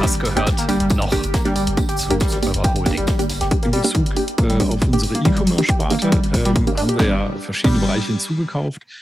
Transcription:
<<
  \new Staff \with { instrumentName = "Synth stab" } { \time 4/4 \key g \minor \tempo 4 = 138 <bes d' g'>16 r8 <bes d' g'>16 r8 <bes d' g'>16 r8. <bes d' g'>16 r8 <bes d' g'>16 r8 | <bes d' g'>16 r8 <bes d' g'>16 r8 <bes d' g'>16 r8. <bes d' g'>16 r8 <bes d' g'>16 r8 | <bes d' g'>16 r8 <bes d' g'>16 r8 <bes d' g'>16 r8. <bes d' g'>16 r8 <bes d' g'>16 r8 | <bes d' g'>16 r8 <bes d' g'>16 r8 <bes d' g'>16 r4. <bes d' g'>16 r8 |
<b d' g'>16 r4 r16 <b d' g'>8 r2 | }
  \new Staff \with { instrumentName = "Analog synth lead" } { \clef bass \time 4/4 \key g \minor g16 r8 g'16 r16 bes16 g16 g16 r8 g'16 r16 bes16 g16 g16 r16 | r16 g'16 r16 bes16 g16 g16 r8 g'16 r16 bes16 g16 g16 r8 g'16 | r16 bes16 g16 g16 r8 g'16 r16 bes16 g16 g16 r8 g'16 r16 bes16 | g16 g16 r8 g'16 r16 bes16 g16 g16 r8 g16 r16 bes16 d'16 g'16 |
g16 r4 r16 g8 r2 | }
  \new Staff \with { instrumentName = "Sub bass" } { \clef bass \time 4/4 \key g \minor r16 g,,16 g,,16 g,,16 r16 g,,16 g,,16 g,,16 r16 g,,16 g,,16 g,,16 r16 g,,16 g,,16 g,,16 | r16 g,,16 g,,16 g,,16 r16 g,,16 g,,16 g,,16 r16 g,,16 g,,16 g,,16 r16 g,,16 g,,16 g,,16 | r1 | r1 |
r1 | }
  \new DrumStaff \with { instrumentName = "Drums" } \drummode { \time 4/4 <hh bd tamb>16 hh16 <hho tamb>16 hh16 <hh bd sn tamb>16 hh16 <hho tamb>16 hh16 <hh bd tamb>16 hh16 <hho bd sn tamb>16 hh16 <hh bd sn tamb>16 <hh sn>16 <hho tamb>16 hh16 | <hh bd tamb>16 hh16 <hho tamb>16 hh16 <hh bd sn tamb>16 <hh sn>16 <hho tamb>16 hh16 <hh bd tamb>16 hh16 <hho bd sn tamb>16 hh16 <hh bd sn tamb>16 hh16 <hho sn tamb>16 <hh sn>16 | <hh bd>16 hh16 hho16 hh16 <hh bd>16 hh16 hho16 hh16 <hh bd>16 hh16 <hho bd>16 hh16 <hh bd>16 hh16 hho16 hh16 | <hh bd>16 hh16 hho16 hh16 <hh bd>16 hh16 hho16 hh16 <hh bd>16 hh16 <hho bd>16 hh16 <hh bd>16 hh16 hho16 hh16 |
<bd sn>4 r8 <cymc bd>8 r4 r4 | }
>>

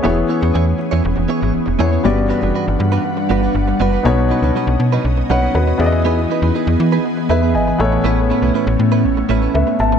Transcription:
<<
  \new Staff \with { instrumentName = "Grand piano" } { \time 4/4 \key e \major \tempo 4 = 120 << { r1 | r1 | r2 r8 <cis'' fis''>8 <fis' b'>4 | r2 r8 <b' e''>8 <dis'' gis''>4 |
r2. <b' e''>8 <e'' a''>8 | } \\ { <b e' fis' gis' cis''>2.~ <b e' fis' gis' cis''>8 <b e' gis' cis''>8 | <b fis' g' d''>1 | <b dis' fis' cis''>2.~ <b dis' fis' cis''>8 <b e' gis' d'' dis''>8~ | <b e' gis' d'' dis''>2.~ <b e' gis' d'' dis''>8 <b e' a' cis''>8~ |
<b e' a' cis''>2.~ <b e' a' cis''>8 r8 | } >> }
  \new Staff \with { instrumentName = "Grand piano" } { \clef bass \time 4/4 \key e \major e4. r2 r8 | g,4. r2 r8 | b,4. r2 e8~ | e4 r2 r8 a,8~ |
a,4 r2. | }
  \new Staff \with { instrumentName = "Clean electric guitar" } { \time 4/4 \key e \major <b e' gis' cis''>16 r16 <b e' gis' cis''>16 <b e' gis' cis''>16 <b e' gis' cis''>16 r8 <b e' gis' cis''>16 r8 <b e' gis' cis''>16 <b e' gis' cis''>16 r8 <b e' gis' cis''>16 <b e' gis' cis''>16 | <b d' fis' b'>16 r16 <b d' fis' b'>16 <b d' fis' b'>16 <b d' fis' b'>16 r8 <b d' fis' b'>16 r8 <b d' fis' b'>16 <b d' fis' b'>16 r8 <b d' fis' b'>16 <b d' fis' b'>16 | <fis cis' dis' b'>16 r16 <fis cis' dis' b'>16 <fis cis' dis' b'>16 <fis cis' dis' b'>16 r8 <fis cis' dis' b'>16 r8 <fis cis' dis' b'>16 <fis cis' dis' b'>16 r4 | <b dis' gis' b'>16 r16 <b dis' gis' b'>16 <b dis' gis' b'>16 <b dis' gis' b'>16 r8 <b dis' gis' b'>16 r8 <b dis' gis' b'>16 <b dis' gis' b'>16 r4 |
<a cis' e' b'>16 r16 <a cis' e' b'>16 <a cis' e' b'>16 <a cis' e' b'>16 r8 <a cis' e' b'>16 r8 <a cis' e' b'>16 <a cis' e' b'>16 r4 | }
  \new Staff \with { instrumentName = "Ambient pad" } { \time 4/4 \key e \major << { <e cis' gis'>1 | <g b' fis''>1 | <cis' dis''>2.~ <cis' dis''>8 <e gis'>8~ | <e gis'>2.~ <e gis'>8 cis'8~ |
cis'1 | } \\ { b1 | d'1 | b1~ | b2.~ b8 a8~ |
a1 | } >> }
  \new Staff \with { instrumentName = "FM bass" } { \clef bass \time 4/4 \key e \major e,,8 r16 e,16 e,8 r16 e,16 e,,16 e,,16 r16 gis,,16 r16 e,,16 e,8 | g,,8. fis,,16 r16 g,,16 g,8 r8 g,,8 g,,8 fis,,8 | b,,8. cis,16 r16 b,,16 b,8 b,,8 b,,8 dis,8 e,8~ | e,8. e,16 r16 e,16 e8 r8 e,8 gis,,8 a,,8 |
a,,8. b,,16 r16 a,,16 a,8 a,,8 a,,8 cis,16 r16 gis,,8 | }
>>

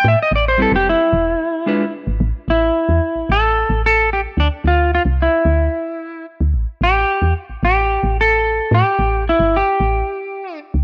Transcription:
<<
  \new Staff \with { instrumentName = "Electric slide guitar" } { \time 4/4 \key a \minor \tempo 4 = 111 e''16 dis''16 d''16 c''16 a'16 g'16 e'2 r8 | r8 e'4. a'4 a'8 g'8 | d'8 f'8 f'8 e'2 r8 | r8 g'4 r8 g'4 a'4 |
g'4 e'8 g'2 r8 | }
  \new Staff \with { instrumentName = "Clean electric guitar" } { \time 4/4 \key a \minor r4 <g c' e' b'>8 r4. <gis d' f' b'>8 r8 | r1 | r1 | r1 |
r1 | }
  \new Staff \with { instrumentName = "FM bass" } { \clef bass \time 4/4 \key a \minor a,16 r16 a,,8. f,,8 r16 e,,8 r4 r16 gis,,16 | a,,16 r16 a,,8 r16 e,16 r16 a,,16 a,,8. a,,4~ a,,16 | d,16 r16 d,8. c,8 r16 d,8 r4 r16 d,16 | a,,16 r16 a,,8 r16 e,16 r16 a,,16 a,,8. a,,4~ a,,16 |
a,16 r16 a,,8. g,,8 r16 a,,8 r4 r16 cis,16 | }
>>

